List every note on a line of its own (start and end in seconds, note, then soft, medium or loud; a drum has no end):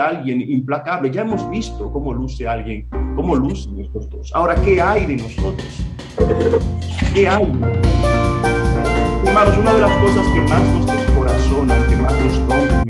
1.30 2.90 A#1 medium
1.30 2.90 A#3 medium
1.30 2.91 D4 medium
1.30 2.91 F4 medium
2.92 4.54 C2 medium
2.92 4.53 C4 medium
2.92 4.54 D#4 medium
2.92 4.54 G4 medium
4.55 6.17 D#2 medium
4.55 6.16 A#3 medium
4.55 6.17 D#4 medium
4.55 6.18 F#4 medium
4.55 kick medium
4.55 closed hi-hat medium
4.77 cross-stick medium
4.77 closed hi-hat medium
4.87 closed hi-hat soft
4.97 kick medium
4.97 closed hi-hat medium
5.18 closed hi-hat medium
5.28 closed hi-hat medium
5.38 kick medium
5.38 cross-stick medium
5.38 closed hi-hat medium
5.59 cross-stick medium
5.59 closed hi-hat medium
5.69 closed hi-hat medium
5.79 kick medium
5.79 closed hi-hat medium
5.99 cross-stick medium
5.99 closed hi-hat medium
6.10 closed hi-hat medium
6.19 7.80 F2 medium
6.19 7.80 A3 medium
6.19 7.80 C4 medium
6.19 7.81 F4 medium
6.19 kick loud
6.19 closed hi-hat medium
6.40 cross-stick medium
6.40 closed hi-hat medium
6.51 closed hi-hat medium
6.61 kick medium
6.61 closed hi-hat medium
6.82 closed hi-hat medium
6.92 closed hi-hat medium
7.02 kick loud
7.02 snare medium
7.22 high tom medium
7.43 kick medium
7.43 mid tom medium
7.54 mid tom medium
7.62 8.01 A#4 medium
7.62 8.05 F5 medium
7.62 floor tom medium
7.74 floor tom medium
7.83 8.30 A#1 medium
7.83 8.02 A#3 medium
7.83 8.02 D4 medium
7.83 8.02 F4 medium
7.83 kick loud
7.83 crash loud
7.83 shaker medium
8.03 8.41 F4 medium
8.03 8.45 D5 medium
8.03 closed hi-hat medium
8.03 shaker medium
8.13 8.32 A#3 medium
8.13 8.32 D4 medium
8.13 8.32 F4 medium
8.13 closed hi-hat medium
8.23 kick medium
8.23 closed hi-hat medium
8.23 shaker medium
8.34 8.43 A#1 medium
8.44 9.22 A#1 medium
8.44 8.63 A#3 medium
8.44 8.63 D4 medium
8.44 8.63 F4 medium
8.44 8.82 A#4 medium
8.44 8.86 G5 medium
8.44 closed hi-hat medium
8.44 shaker medium
8.55 closed hi-hat medium
8.64 kick loud
8.64 closed hi-hat medium
8.64 shaker medium
8.75 8.87 A#3 medium
8.75 8.87 D4 medium
8.75 8.87 F4 medium
8.84 9.23 A4 medium
8.84 9.27 F5 medium
8.84 closed hi-hat medium
8.84 shaker medium
8.95 9.26 A#3 medium
8.95 9.26 D4 medium
8.95 9.26 F4 medium
8.95 cross-stick medium
8.95 closed hi-hat medium
8.95 shaker soft
9.05 kick medium
9.05 closed hi-hat medium
9.05 shaker medium
9.26 9.64 B4 medium
9.26 9.68 G5 medium
9.26 closed hi-hat medium
9.26 shaker medium
9.37 cross-stick medium
9.37 closed hi-hat medium
9.45 9.93 G1 loud
9.45 9.64 B3 medium
9.45 9.64 D4 medium
9.45 9.64 G4 medium
9.45 kick loud
9.45 closed hi-hat medium
9.45 shaker medium
9.65 9.85 C5 medium
9.65 9.85 A5 medium
9.65 closed hi-hat medium
9.65 shaker medium
9.76 9.95 B3 medium
9.76 9.95 D4 medium
9.76 9.96 G4 medium
9.76 closed hi-hat medium
9.86 9.94 D5 medium
9.86 9.94 B5 medium
9.86 kick medium
9.86 closed hi-hat medium
9.86 shaker medium
9.96 10.06 G1 medium
10.03 10.83 G1 loud
10.03 10.25 B3 medium
10.03 10.25 D4 medium
10.03 10.09 B5 medium
10.03 closed hi-hat medium
10.03 shaker medium
10.07 10.25 G4 medium
10.07 10.17 B5 medium
10.17 10.25 B5 medium
10.17 closed hi-hat medium
10.26 10.32 B5 medium
10.26 kick loud
10.26 closed hi-hat medium
10.26 shaker medium
10.33 10.39 B5 medium
10.37 10.49 B3 medium
10.37 10.49 D4 medium
10.37 10.50 G4 medium
10.47 closed hi-hat medium
10.47 shaker medium
10.57 10.87 B3 medium
10.57 10.88 D4 medium
10.57 10.88 G4 loud
10.57 cross-stick medium
10.57 closed hi-hat medium
10.67 kick medium
10.67 closed hi-hat medium
10.67 shaker medium
10.87 11.26 C5 medium
10.87 11.30 G5 medium
10.87 closed hi-hat medium
10.87 shaker medium
10.98 cross-stick medium
10.98 closed hi-hat medium
11.07 11.55 C2 loud
11.07 11.26 C4 medium
11.07 11.26 D#4 medium
11.07 11.27 G4 medium
11.07 kick loud
11.07 closed hi-hat medium
11.07 shaker medium
11.28 11.66 G4 medium
11.28 11.70 D#5 medium
11.28 closed hi-hat medium
11.28 shaker medium
11.37 11.56 C4 medium
11.37 11.56 D#4 medium
11.37 11.57 G4 medium
11.37 closed hi-hat medium
11.48 kick medium
11.48 closed hi-hat medium
11.48 shaker medium
11.58 11.68 C2 medium
11.68 12.46 C2 medium
11.68 11.87 C4 medium
11.68 11.88 D#4 medium
11.68 11.88 G4 medium
11.68 12.07 A#4 medium
11.68 12.11 G5 medium
11.68 closed hi-hat medium
11.68 shaker medium
11.79 closed hi-hat medium
11.88 kick loud
11.88 closed hi-hat medium
11.88 shaker medium
11.99 12.11 C4 medium
11.99 12.12 D#4 medium
11.99 12.12 G4 medium
12.09 12.47 A4 medium
12.09 12.52 F5 medium
12.09 closed hi-hat medium
12.09 shaker medium
12.19 12.50 C4 medium
12.19 12.50 D#4 medium
12.19 12.50 G4 medium
12.19 cross-stick medium
12.19 closed hi-hat medium
12.19 shaker soft
12.29 kick medium
12.29 closed hi-hat medium
12.29 shaker medium
12.49 12.84 C5 medium
12.49 12.84 G5 medium
12.49 closed hi-hat medium
12.49 shaker medium
12.60 cross-stick medium
12.60 closed hi-hat medium
12.69 12.84 F2 loud
12.69 12.84 A3 medium
12.69 12.84 C4 medium
12.69 12.84 F4 medium
12.69 kick loud
12.69 closed hi-hat medium
12.69 shaker medium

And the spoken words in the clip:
alguien implacable. Ya hemos visto cómo luce alguien, cómo lucen estos dos. Ahora, ¿qué hay de nosotros? ¿Qué hay de nosotros? Hermanos, una de las cosas que más nos descorazonan, que más nos rompen